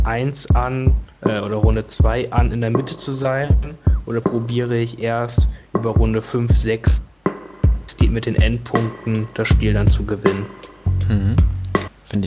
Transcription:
0.14 closed hi-hat medium
0.50 kick loud
0.50 closed hi-hat medium
0.87 kick medium
0.87 closed hi-hat medium
1.26 cross-stick loud
1.26 closed hi-hat medium
1.63 kick medium
1.63 closed hi-hat medium
2.00 kick medium
2.00 closed hi-hat medium
2.38 kick medium
2.38 closed hi-hat soft
2.75 cross-stick loud
2.75 closed hi-hat medium
3.14 closed hi-hat medium
3.50 kick loud
3.50 closed hi-hat medium
3.87 kick medium
3.87 closed hi-hat medium
4.26 cross-stick loud
4.26 closed hi-hat medium
4.63 closed hi-hat medium
5.00 closed hi-hat medium
5.38 kick medium
5.38 closed hi-hat soft
5.75 cross-stick medium
5.75 closed hi-hat medium
5.96 kick medium
6.14 closed hi-hat medium
6.50 kick loud
6.50 closed hi-hat medium
6.87 kick medium
6.87 closed hi-hat medium
7.26 cross-stick medium
7.26 closed hi-hat medium
7.63 kick medium
7.63 closed hi-hat medium
8.00 kick medium
8.00 closed hi-hat medium
8.38 kick medium
8.38 closed hi-hat soft
8.75 cross-stick loud
8.75 closed hi-hat medium
9.15 closed hi-hat medium
9.50 10.01 G#1 loud
9.50 kick loud
9.50 closed hi-hat loud
9.87 kick loud
9.87 closed hi-hat medium
10.26 cross-stick loud
10.26 closed hi-hat medium
10.63 closed hi-hat medium
10.86 11.88 F#1 medium
11.01 closed hi-hat medium
11.38 kick medium
11.38 closed hi-hat medium
11.75 cross-stick loud
11.75 closed hi-hat medium

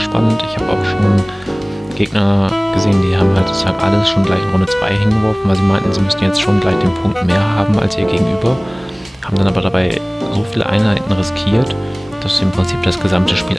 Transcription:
0.00 0.69 G#1 medium
0.00 0.61 D#4 medium
0.00 0.62 D#4 loud
0.15 0.29 D#3 medium
0.15 0.29 G#3 medium
0.15 0.29 C#4 medium
0.15 0.29 F#4 medium
0.15 0.29 A#4 medium
0.30 hi-hat pedal soft
0.30 ride medium
0.59 1.15 D#3 medium
0.59 1.15 G#3 medium
0.59 1.15 C#4 medium
0.59 1.46 F#4 medium
0.59 1.15 F#4 medium
0.59 1.47 F#4 medium
0.59 1.03 A#4 medium
0.59 kick medium
0.59 ride medium
0.72 1.56 F#1 medium
1.02 1.16 F#3 medium
1.02 1.16 B3 medium
1.02 1.17 F4 medium
1.02 1.17 A#4 medium
1.02 1.17 C#5 medium
1.02 ride soft
1.18 hi-hat pedal medium
1.18 ride medium
1.46 2.02 D#3 medium
1.46 2.02 G#3 medium
1.46 2.02 C#4 medium
1.46 2.03 F#4 medium
1.46 2.03 A#4 medium
1.46 snare soft
1.46 ride soft
1.60 2.44 G#1 medium
1.60 ride soft
1.90 snare soft
2.05 hi-hat pedal medium
2.05 ride medium
2.48 3.31 A1 medium
2.48 2.90 E4 medium
2.48 2.91 E4 loud
2.48 ride medium
2.76 2.90 D3 medium
2.76 2.91 G3 medium
2.76 2.91 C#4 medium
2.76 2.91 F#4 medium
2.76 2.91 A4 medium
2.92 3.33 G4 medium
2.92 snare soft
2.92 hi-hat pedal medium
2.92 ride medium
3.20 3.76 E3 medium
3.20 3.77 A3 medium
3.20 3.77 D4 medium
3.20 3.77 G4 medium
3.20 3.77 B4 medium
3.20 kick medium
3.20 ride soft
3.35 4.19 E2 medium
3.35 3.77 E4 medium
3.35 ride medium
3.64 kick medium
3.80 4.25 E4 medium
3.80 4.26 E4 loud
3.80 hi-hat pedal soft
3.80 ride medium
4.08 ride soft
4.22 5.06 D2 medium
4.22 4.49 E3 soft
4.22 4.49 A3 soft
4.22 4.50 D4 soft
4.22 4.67 G4 medium
4.22 4.67 G4 loud
4.22 4.50 G4 soft
4.22 4.50 B4 medium
4.22 ride medium
4.67 5.08 B4 medium
4.67 5.08 B4 loud
4.67 hi-hat pedal medium
4.67 ride medium
4.95 kick medium
4.95 ride soft
5.09 5.93 E2 medium
5.09 5.51 G4 medium
5.09 5.52 G4 medium
5.09 ride medium
5.54 6.00 G4 medium
5.54 6.00 G4 loud
5.54 hi-hat pedal medium
5.54 ride medium
5.83 5.97 F#3 medium
5.83 5.97 B3 medium
5.83 5.97 E4 medium
5.83 5.97 A4 medium
5.83 5.97 C#5 medium
5.97 6.81 A1 medium
5.97 6.43 D4 medium
5.97 6.46 D4 medium
5.97 ride medium
6.41 6.88 F#4 medium
6.41 hi-hat pedal medium
6.41 ride medium
6.71 6.85 E3 medium
6.71 6.85 A3 medium
6.71 6.85 D4 medium
6.71 6.85 G4 medium
6.71 6.85 B4 medium
6.71 ride soft
6.85 7.26 E2 medium
6.85 7.13 E4 medium
6.85 7.14 E4 medium
6.85 ride medium
7.14 7.21 B3 medium
7.14 7.22 B3 medium
7.29 7.70 D2 medium
7.29 7.76 D4 medium
7.29 7.75 D4 medium
7.29 snare soft
7.29 hi-hat pedal medium
7.29 ride medium
7.58 kick soft
7.73 8.13 F2 medium
7.73 9.04 A3 medium
7.73 9.05 A3 medium
7.73 ride medium
8.01 8.15 F#3 medium
8.01 8.15 C4 medium
8.01 8.15 D#4 medium
8.01 8.16 F4 medium
8.01 8.16 A4 medium
8.01 kick soft
8.16 8.57 D#2 medium
8.16 hi-hat pedal medium
8.16 ride medium
8.45 9.01 F#3 medium
8.45 9.01 C4 medium
8.45 9.01 D#4 medium
8.45 9.01 F4 medium
8.45 9.01 A4 medium
8.45 ride medium
8.59 9.43 C2 medium
9.05 hi-hat pedal medium
9.05 ride medium
9.32 9.46 D3 medium
9.32 9.46 G3 medium
9.32 9.46 C4 medium
9.32 9.46 F4 medium
9.32 9.47 A4 medium
9.47 9.90 A#1 medium
9.47 9.94 A#3 medium
9.47 ride medium
9.90 10.33 A1 medium
9.90 10.38 D4 medium
9.90 hi-hat pedal medium
9.90 ride medium
10.20 10.34 C3 medium
10.20 10.34 F3 medium
10.20 10.34 A#3 medium
10.20 10.34 D#4 medium
10.20 10.34 G4 medium
10.20 snare soft
10.20 ride soft
10.34 10.77 G1 medium
10.34 10.64 A#3 medium
10.34 ride medium
10.65 11.09 C4 medium
10.78 11.05 A1 medium
10.78 hi-hat pedal soft
10.78 ride medium
10.94 snare soft
11.06 11.66 D4 medium
11.06 muted upright bass stroke soft
11.06 snare soft
11.21 11.64 F1 medium
11.21 ride medium
11.51 12.07 D3 medium
11.51 12.07 G3 medium
11.51 12.07 C4 medium
11.51 12.08 F4 medium
11.51 12.08 A4 medium
11.51 kick soft
11.65 12.08 G1 medium
11.65 hi-hat pedal medium
11.65 ride medium
11.95 ride medium
12.09 12.52 A1 medium
12.09 12.56 D4 medium
12.39 snare soft
12.53 12.95 F1 medium
12.53 13.00 F4 loud
12.53 hi-hat pedal medium
12.53 ride medium
12.82 ride soft
12.96 13.39 F2 medium
12.96 13.28 D4 medium
12.96 ride medium
13.25 13.54 F3 medium
13.25 13.54 A#3 medium
13.25 13.54 D#4 medium
13.25 13.54 A4 medium
13.25 13.54 C5 medium
13.25 snare medium
13.40 13.54 D#2 medium
13.40 hi-hat pedal medium
13.40 ride medium

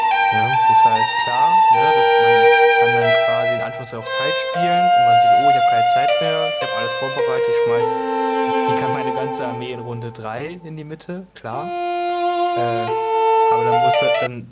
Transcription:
0.00 0.11 A5 medium
0.11 0.54 G5 medium
0.53 0.95 A5 medium
0.95 1.36 A#5 medium
1.35 1.78 A5 medium
1.76 3.00 A#4 medium
1.76 3.01 G5 medium
3.04 3.51 E5 medium
4.05 4.55 C5 medium
4.58 6.05 F5 medium
6.08 6.61 D5 medium
6.61 7.18 C5 soft
7.18 7.80 A#4 soft
7.80 9.47 C4 soft
7.80 9.51 A4 soft
11.55 12.85 F4 soft
12.87 13.71 A4 medium
13.72 13.93 F5 medium
13.93 14.14 D5 medium
14.14 14.27 E5 medium

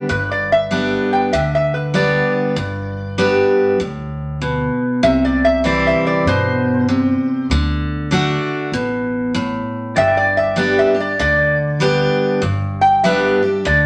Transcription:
0.09 0.97 G1 medium
0.09 1.28 G2 medium
0.09 0.30 B4 medium
0.31 0.51 D5 medium
0.52 1.11 E5 medium
0.71 1.30 G3 medium
0.71 1.31 B3 medium
0.71 1.31 D4 medium
0.71 1.31 G4 medium
1.13 1.33 G5 medium
1.33 2.20 D2 medium
1.33 2.52 D3 medium
1.33 1.53 E5 medium
1.55 1.74 E5 medium
1.74 1.94 B4 medium
1.94 2.54 G3 medium
1.94 2.54 B3 medium
1.94 2.54 D4 medium
1.94 2.54 G4 medium
1.94 3.15 D5 medium
2.56 3.43 G1 medium
2.56 3.75 G2 medium
3.18 3.77 G3 medium
3.18 3.77 B3 medium
3.18 3.78 D4 medium
3.18 3.78 G4 medium
3.80 4.67 D2 medium
3.80 4.39 A2 medium
4.42 5.01 B2 medium
5.03 5.90 C2 medium
5.03 6.22 C3 medium
5.03 5.23 E5 medium
5.25 5.44 D5 medium
5.45 5.64 E5 medium
5.64 6.24 E3 medium
5.64 6.24 G3 medium
5.64 6.24 C4 medium
5.64 6.25 E4 medium
5.64 5.85 D5 medium
5.87 6.06 E5 medium
6.07 6.26 D5 medium
6.26 7.13 G2 medium
6.26 6.86 B2 medium
6.26 7.46 C5 loud
6.89 7.48 C3 medium
7.50 8.36 D2 medium
7.50 8.10 D3 medium
8.11 8.70 D3 medium
8.11 8.71 A3 medium
8.11 8.71 D4 medium
8.11 8.71 F#4 medium
8.72 9.59 A1 medium
8.72 9.32 B2 medium
9.34 9.94 A2 medium
9.96 10.83 G1 medium
9.96 11.15 G2 medium
9.96 13.86 D5 medium
9.96 10.17 E5 loud
9.96 13.86 G5 medium
10.17 10.37 D5 medium
10.37 10.57 E5 medium
10.56 10.94 G3 medium
10.56 10.94 B3 medium
10.56 10.94 D4 medium
10.56 10.93 G4 medium
10.56 10.78 D5 medium
10.79 10.98 E5 medium
10.94 11.18 D4 soft
10.94 11.18 G4 medium
11.00 11.19 D5 medium
11.19 12.07 D2 medium
11.19 12.38 D3 medium
11.19 12.39 D5 loud
11.80 12.40 G3 medium
11.80 12.40 B3 medium
11.80 12.40 D4 medium
11.80 12.41 G4 loud
12.42 13.29 G1 medium
12.42 13.61 G2 medium
12.81 13.04 G5 loud
13.04 13.41 G3 medium
13.04 13.41 B3 medium
13.04 13.42 D4 medium
13.04 13.41 G4 medium
13.04 13.64 E5 medium
13.43 13.66 D4 soft
13.43 13.65 G4 medium
13.65 13.86 D2 medium
13.65 13.86 D3 medium
13.65 13.86 D5 medium

